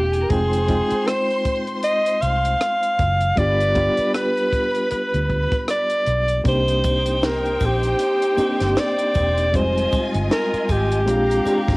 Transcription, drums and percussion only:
0.13 closed hi-hat
0.30 kick, closed hi-hat
0.53 closed hi-hat
0.68 kick, closed hi-hat
0.90 closed hi-hat
1.08 cross-stick, closed hi-hat
1.30 closed hi-hat
1.45 kick, closed hi-hat
1.67 closed hi-hat
1.83 closed hi-hat
2.06 closed hi-hat
2.22 closed hi-hat
2.45 closed hi-hat
2.61 cross-stick, closed hi-hat
2.83 closed hi-hat
2.99 kick, cross-stick, closed hi-hat
3.21 closed hi-hat
3.37 kick, closed hi-hat
3.61 closed hi-hat
3.76 kick, closed hi-hat
3.98 closed hi-hat
4.15 cross-stick, closed hi-hat
4.37 closed hi-hat
4.53 kick, closed hi-hat
4.75 closed hi-hat
4.91 closed hi-hat
5.14 closed hi-hat
5.30 kick, closed hi-hat
5.52 kick, cross-stick, closed hi-hat
5.68 cross-stick, closed hi-hat
5.90 closed hi-hat
6.07 closed hi-hat
6.28 closed hi-hat
6.45 kick, closed hi-hat, muted triangle
6.68 closed hi-hat, muted triangle
6.84 kick, closed hi-hat, triangle
7.06 closed hi-hat, muted triangle
7.22 snare, closed hi-hat, muted triangle
7.46 closed hi-hat, muted triangle
7.60 kick, closed hi-hat, triangle
7.83 closed hi-hat, muted triangle
7.99 closed hi-hat, muted triangle
8.22 closed hi-hat, muted triangle
8.38 closed hi-hat, triangle
8.60 snare, closed hi-hat, muted triangle
8.76 snare, closed hi-hat, muted triangle
8.98 closed hi-hat, muted triangle
9.14 kick, closed hi-hat, triangle
9.37 closed hi-hat, muted triangle
9.53 kick, closed hi-hat, muted triangle
9.76 closed hi-hat, muted triangle
9.92 kick, closed hi-hat, triangle
10.14 closed hi-hat, muted triangle
10.30 snare, closed hi-hat, muted triangle
10.54 closed hi-hat, muted triangle
10.69 kick, closed hi-hat, triangle
10.91 closed hi-hat, muted triangle
11.07 closed hi-hat, muted triangle
11.30 closed hi-hat, muted triangle
11.46 closed hi-hat, triangle
11.68 kick, snare, closed hi-hat, muted triangle

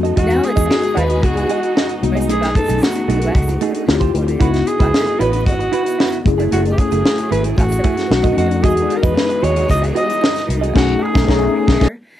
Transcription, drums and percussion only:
0.04 closed hi-hat
0.17 kick, closed hi-hat
0.30 closed hi-hat
0.43 closed hi-hat
0.57 kick, closed hi-hat
0.71 snare
0.83 closed hi-hat
0.97 closed hi-hat
1.09 closed hi-hat
1.23 kick, closed hi-hat
1.37 closed hi-hat
1.49 closed hi-hat
1.63 closed hi-hat
1.77 snare
1.89 closed hi-hat
2.03 closed hi-hat
2.16 closed hi-hat
2.29 closed hi-hat
2.42 snare, closed hi-hat
2.55 kick, closed hi-hat
2.69 closed hi-hat
2.83 snare
2.95 closed hi-hat
3.09 closed hi-hat
3.21 closed hi-hat
3.35 kick, closed hi-hat
3.49 closed hi-hat
3.61 closed hi-hat
3.74 closed hi-hat
3.89 snare
4.00 kick, closed hi-hat
4.15 closed hi-hat
4.28 closed hi-hat
4.41 kick, closed hi-hat
4.54 snare, closed hi-hat
4.67 closed hi-hat
4.80 kick, closed hi-hat
4.94 snare
5.07 closed hi-hat
5.21 closed hi-hat
5.33 closed hi-hat
5.46 kick, closed hi-hat
5.60 closed hi-hat
5.72 closed hi-hat
5.86 closed hi-hat
6.00 snare
6.12 closed hi-hat
6.26 kick, closed hi-hat
6.39 closed hi-hat
6.52 closed hi-hat
6.65 closed hi-hat
6.78 kick, closed hi-hat
6.92 closed hi-hat
7.06 snare
7.18 closed hi-hat
7.32 closed hi-hat
7.44 closed hi-hat
7.58 kick, closed hi-hat
7.72 closed hi-hat
7.84 kick, closed hi-hat
7.97 snare, closed hi-hat
8.12 snare
8.23 kick, closed hi-hat
8.38 closed hi-hat
8.51 closed hi-hat
8.64 kick, closed hi-hat
8.77 closed hi-hat
8.90 closed hi-hat
9.03 kick, closed hi-hat
9.17 snare
9.30 closed hi-hat
9.44 closed hi-hat
9.56 closed hi-hat
9.70 kick, closed hi-hat
9.83 closed hi-hat
9.96 closed hi-hat
10.09 closed hi-hat
10.24 snare
10.36 snare, closed hi-hat
10.50 closed hi-hat
10.63 closed hi-hat
10.75 kick, snare, crash
11.15 kick, snare
11.28 kick, snare
11.68 kick, snare
11.81 kick, snare, crash

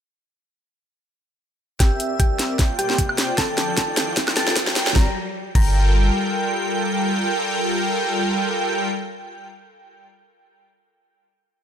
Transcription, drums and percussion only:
1.80 kick, snare, closed hi-hat
2.00 closed hi-hat
2.20 kick, closed hi-hat
2.39 snare, closed hi-hat
2.59 kick, snare, closed hi-hat
2.79 closed hi-hat
2.90 snare
2.98 kick, closed hi-hat
3.09 high woodblock
3.18 snare, closed hi-hat
3.38 kick, snare, closed hi-hat
3.58 snare, closed hi-hat
3.77 kick, snare, closed hi-hat
3.97 snare, closed hi-hat
4.17 kick, snare, closed hi-hat
4.28 snare, high woodblock
4.37 snare, closed hi-hat
4.47 snare
4.56 kick, snare, closed hi-hat
4.67 snare
4.76 snare, closed hi-hat
4.87 snare
4.96 kick, snare
5.55 kick, crash

